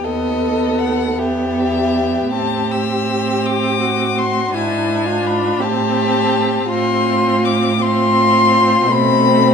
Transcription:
0.04 D#2 B3 A4 D#5
0.79 F#5
1.16 E2 B3 G4 E5
2.31 A2 C4 G4 A5
2.72 E6
3.46 D6
3.81 F#4
4.18 C6
4.53 G#2 D4 E4 G#5
5.06 F4
5.27 B5
5.60 A2 C4 G4 A5
6.70 A2 C4 F4 C6
7.45 D6
7.80 C4 F4 C6
8.90 B2 A3 C4 B5

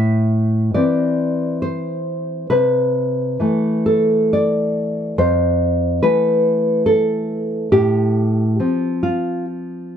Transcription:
Already playing: A2 E5
0.74 E3 C4 D5
1.62 C5
2.50 C3 B4
3.40 E3 A3
3.86 A4
4.33 D5
5.18 F2 C5
6.03 E3 A3 B4
6.86 A4
7.72 A2 G4
8.60 F3 C4
9.03 F4

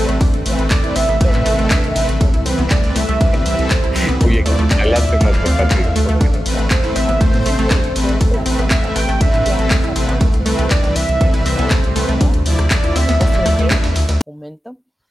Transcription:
Already playing: C3 A3 C4 A4 B4, sub drop
0.09 A1 A3, closed hi-hat, ride
0.21 D4, kick, closed hi-hat, open hi-hat
0.34 A1, closed hi-hat
0.46 A1 A3 C4 B4, open hi-hat, ride
0.59 A1, closed hi-hat
0.70 A4 D5, kick, snare, clap, closed hi-hat, ride
0.84 A1 A3 C4 E4 B4, closed hi-hat
0.96 A1 C4 E5, open hi-hat, ride
1.09 A1 B3, snare
1.21 A3 C4 B4 E5, kick, closed hi-hat, ride
1.34 A2, clap, closed hi-hat
1.46 A1 A3, open hi-hat, ride
1.59 A1 A3 C4 A4, closed hi-hat
1.71 D4 E5, kick, snare, clap, closed hi-hat, ride
1.84 A1, closed hi-hat
1.96 A1 A3 C4 B4, open hi-hat, ride
2.09 A1, closed hi-hat
2.21 G3 C4 G4 A4, kick, closed hi-hat, ride
2.34 C2 E4, closed hi-hat, ride
2.46 C2 E3 C4 B4, open hi-hat, ride
2.59 C2 B3, closed hi-hat
2.70 A3 D5, kick, snare, clap, closed hi-hat, ride
2.84 C2 E3 C4 B4, snare, closed hi-hat
2.96 C2 A3 E5, open hi-hat, ride
3.09 C2 A3, closed hi-hat
3.21 E3 C4 D4 B4, kick, closed hi-hat, ride
3.34 G1, snare, closed hi-hat
3.46 C2 E5, open hi-hat, ride
3.59 C2 E3 C4 A4, closed hi-hat, ride
3.70 A4 C5, kick, snare, clap, closed hi-hat, ride
3.84 C2 E4, closed hi-hat
3.96 C2 E3 C4 B4, snare, open hi-hat, ride
4.09 C2 B3, closed hi-hat, ride
4.21 D3 A3 A4, kick, closed hi-hat, open hi-hat
4.34 D2, closed hi-hat
4.46 D2 F3 A3 E4 D5, open hi-hat, ride
4.59 D2 A3, closed hi-hat
4.71 D4 D5, kick, snare, clap, closed hi-hat, ride
4.84 D2 F3 E4 D5, closed hi-hat
4.96 D2 E5, open hi-hat, ride
5.09 D2, snare, closed hi-hat
5.21 E3 F3 A4 D5 F5, kick, closed hi-hat, ride
5.34 D1 E4, clap, closed hi-hat
5.46 D2 C4, open hi-hat, ride
5.59 D2 B3, closed hi-hat
5.71 F3 A3 E4 E5, kick, snare, clap, closed hi-hat, ride
5.84 E2, closed hi-hat
5.96 D2 A3, open hi-hat, ride
6.09 D2 A3, closed hi-hat
6.21 C3 C4 D4, kick, closed hi-hat, ride
6.34 A1, closed hi-hat, ride
6.46 A1 A3 C4 B4, open hi-hat, ride
6.59 A1, closed hi-hat
6.71 A4 C5, kick, snare, clap, closed hi-hat, ride
6.84 A1 A3 C4 E4 B4, snare, closed hi-hat
6.96 A1 C4 E5, open hi-hat, ride
7.09 A1 B3, closed hi-hat
7.21 A3 C4 C5, kick, closed hi-hat, ride
7.34 A2, snare, closed hi-hat
7.46 A1 A3, open hi-hat, ride
7.59 A1 A3 C4 A4, closed hi-hat, ride
7.70 D4, kick, snare, clap, closed hi-hat, ride
7.84 A1, closed hi-hat
7.96 A1 A3 C4 B4, snare, open hi-hat, ride
8.09 A1, closed hi-hat, ride
8.21 A4, kick, closed hi-hat, open hi-hat
8.34 A1 E4, closed hi-hat
8.46 A1 A3 C4 B4, open hi-hat, ride
8.59 A1 B3, closed hi-hat
8.71 A3 E5, kick, snare, clap, closed hi-hat, ride
8.84 A1 A3 C4 B4, closed hi-hat
8.96 A1 A3 G5, open hi-hat, ride
9.09 A1 A3, snare, closed hi-hat
9.21 A3 C4 D4 B4 E5, kick, closed hi-hat, ride
9.34 A2, clap, closed hi-hat
9.46 A1, open hi-hat, ride
9.59 A1 A3 C4 A4, closed hi-hat
9.71 A4, kick, snare, clap, closed hi-hat, ride
9.84 A1 E4, closed hi-hat
9.96 A1 A3 C4 B4, open hi-hat, ride
10.09 A1 B3, closed hi-hat
10.21 G3 A3 C4 G4, kick, closed hi-hat, ride
10.34 C2, closed hi-hat, ride
10.46 C2 E3 A3 C4 B4, open hi-hat, ride
10.59 C2 A3, closed hi-hat
10.71 D4 D5, kick, snare, clap, closed hi-hat, ride
10.84 C2 E3 C4 B4, snare, closed hi-hat
10.96 C2 E5, open hi-hat, ride
11.09 C2, closed hi-hat, ride
11.21 E3 C4 A4 B4, kick, closed hi-hat, ride
11.34 G1 E4, closed hi-hat, ride
11.46 C2 C4 E5, open hi-hat, ride
11.59 C2 E3 B3 C4 A4, closed hi-hat, ride
11.71 A3 C5, kick, snare, clap, closed hi-hat, ride
11.84 C2, closed hi-hat
11.96 C2 E3 A3 C4 B4, snare, open hi-hat, ride
12.09 C2 A3, closed hi-hat, ride
12.21 D3 F3 A3 D4 A4, kick, closed hi-hat, open hi-hat
12.34 D2, closed hi-hat
12.46 D2 F3 E4 D5, open hi-hat, ride
12.59 D2, cross-stick, closed hi-hat
12.71 A4 D5, kick, snare, clap, closed hi-hat, ride
12.84 D2 F3 E4 D5, closed hi-hat
12.96 D2 C4 E5, snare, open hi-hat, ride
13.09 D2 B3, snare, closed hi-hat, ride
13.21 F3 A3 E4 D5 E5, kick, snare, closed hi-hat, ride
13.34 D1, clap, closed hi-hat
13.46 D2 A3, cross-stick, open hi-hat, ride
13.59 D2 A3, closed hi-hat
13.71 F3 D4 E4 E5, kick, snare, clap, open hi-hat, ride
13.84 E2, snare, closed hi-hat, ride
13.96 D2, snare, open hi-hat, ride
14.09 D2, snare, closed hi-hat, ride

